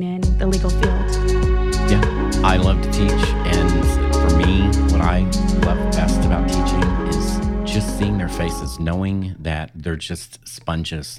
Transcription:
0.23 G#1 G#3 C#4 F#4, kick, shaker
0.53 shaker
0.69 shaker
0.83 kick, cross-stick, shaker
1.13 shaker
1.28 shaker
1.43 kick, shaker
1.73 G#1, shaker
1.88 shaker
2.03 kick, cross-stick, shaker
2.17 C#4 D#4
2.21 F#4
2.32 G#1, shaker
2.49 shaker
2.63 G#1 G#4, kick, shaker
2.93 shaker
3.09 cross-stick, shaker
3.23 kick, cross-stick, shaker
3.52 C#4 D#4 F#4, shaker
3.69 shaker
3.83 C#2, kick, shaker
4.11 C#4 D#4, shaker
4.15 G#4
4.29 shaker
4.43 C#2, kick, cross-stick, shaker
4.73 shaker
4.89 shaker
5.02 F#1 F#3 G#3, kick, shaker
5.33 G#3, shaker
5.48 shaker
5.63 kick, cross-stick, shaker
5.93 shaker
6.08 C4, shaker
6.23 kick, shaker
6.38 C#4
6.53 F#1, shaker
6.68 shaker
6.82 F#3, kick, cross-stick, shaker
6.98 E4 G#4
7.12 F#1 G#3, shaker
7.28 shaker
7.42 F#1 G#3, kick, shaker
7.73 shaker
7.88 C4, cross-stick, shaker
8.02 kick, cross-stick, shaker
8.18 C#4
8.33 E4 G#4, shaker
8.49 shaker
8.62 C2 F#3, kick, shaker
8.92 G#3 E4 A5, shaker
9.08 shaker
9.22 G#3, kick, cross-stick, shaker
9.52 G#1, shaker
9.68 C4, shaker

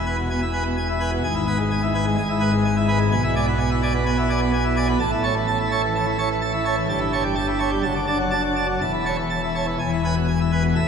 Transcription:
Already playing: E1 E2
0.06 B4 G#5
0.18 B2
0.30 B2 G#5
0.42 E4
0.53 B4 G#5
0.65 B2
0.77 G#5
0.89 E4
1.00 B4 G#5
1.12 B2
1.24 G#1 G#2 G#5
1.36 E4
1.47 B4 G#5
1.60 G#3
1.71 G#5
1.83 E4
1.95 B4 G#5
2.06 G#3
2.18 G#1 G#2 G#5
2.30 E4
2.40 B4 G#5
2.52 G#3
2.65 G#5
2.77 E4
2.88 B4 G#5
3.00 G#3
3.11 B1 B2 G#5
3.24 E4
3.36 D5 G#5
3.47 B3
3.59 G#5
3.71 E4
3.83 D5 G#5
3.94 B3
4.06 B3 G#5
4.18 E4
4.30 D5 G#5
4.41 B3
4.53 G#5
4.65 E4
4.76 D5 G#5
4.89 B3
5.00 A1 A2 A5
5.12 E4
5.23 C#5 A5
5.36 E3
5.47 A5
5.60 E4
5.71 C#5 A5
5.84 E3
5.95 E3 A5
6.06 E4
6.18 C#5 A5
6.30 E3
6.41 A5
6.53 E4
6.65 C#5 A5
6.76 E3
6.89 G1 G2 A5
7.00 E4
7.13 C#5 A5
7.24 G3
7.36 A5
7.48 E4
7.59 C#5 A5
7.71 G3
7.83 F#1 F#2 A5
7.96 D4
8.07 D4 D5 A5
8.20 F#3
8.31 D4 A5
8.44 D4
8.56 D5 A5
8.69 F#3
8.81 E1 E2 A5
8.93 E4
9.06 C#5 A5
9.19 E3
9.30 A5
9.43 E4
9.55 C#5 A5
9.67 E3
9.79 E1 E2 G#5
9.93 E4
10.05 B4 G#5
10.16 B2
10.28 G#5
10.41 E4
10.52 B4 G#5
10.64 B2
10.76 A1 A2 E5

